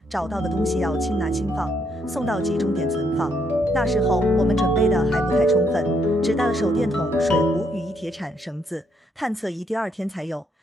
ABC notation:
X:1
M:5/4
L:1/8
Q:1/4=165
K:Emix
V:1 name="Xylophone"
z8 z2 | z8 z2 | z4 z c' z2 f' z | z4 z c' z2 e' z |
b z8 z |]
V:2 name="Marimba"
z2 f A z f z2 f e | z2 e G z e z2 e d | B z f A z f A z f d | B z e G z e G z e d |
c z8 z |]
V:3 name="Vibraphone"
z2 E z2 F E z D z | z2 E z2 G E z D z | z A F z2 A F z D A | z G E z2 G E z D G |
E z8 z |]
V:4 name="Grand piano" clef=bass
z A, E, F, C z2 D, z2 | z B, E, G, C z2 D, z2 | z B, F, A, C z A, D, z B, | z B, E, G, C z G, D, z B, |
E, z8 z |]
V:5 name="Double bass" clef=bass
D,,8- D,,2 | E,,8- E,,2 | B,,,8- B,,,2 | E,,8- E,,2 |
E,, z8 z |]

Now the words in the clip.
找到的东西要轻拿轻放，送到集中点存放。那时候我们准备的还不太充分，只带了手电筒、水壶、雨衣、铁铲、绳子，探测仪第二天才有。